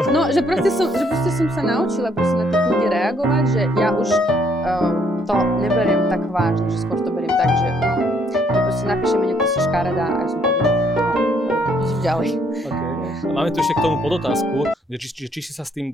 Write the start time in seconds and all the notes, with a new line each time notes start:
0.06 G2 C#5
0.58 G3 A#3 F4
0.94 E5
1.11 C2
1.63 G#3 A#3 C4 E4
2.17 F2 C5
2.53 D#5
2.70 G3 G#3 D#4 F4 C5
3.23 C2 C3
3.76 G3 G#3 D#4 F4 C5
4.11 D#5
4.28 E2 D5
4.81 F3 G#3 D4 E4
5.32 B1 B2 C5
5.70 D5
5.85 F3 G#3 D4 E4 D5
6.38 A1 A2
6.91 A3 B3 C4 G4
7.29 F#5
7.44 E1
7.48 G5
7.82 F5
7.96 A3 B3 C4 G4 E5
8.34 D5
8.49 B1
8.54 D#5
8.86 F#4
9.02 A3 B3 D#4 F4 A4
9.40 C#5
9.56 F#1 D#5
9.87 F4
9.91 F#4
10.08 A3 B3 D#4 F4 A4
10.44 C#5
10.60 A#1 C#5
10.64 D5
10.96 A#4
11.13 A3 A#3 D4 C5
11.50 A#4
11.65 F1 A4
12.18 A3 A#3 D4
12.71 E2
13.23 E3 G3 D4
13.58 A#5
13.76 A1 A5
14.27 G3 A3 C#4 G5
14.65 E5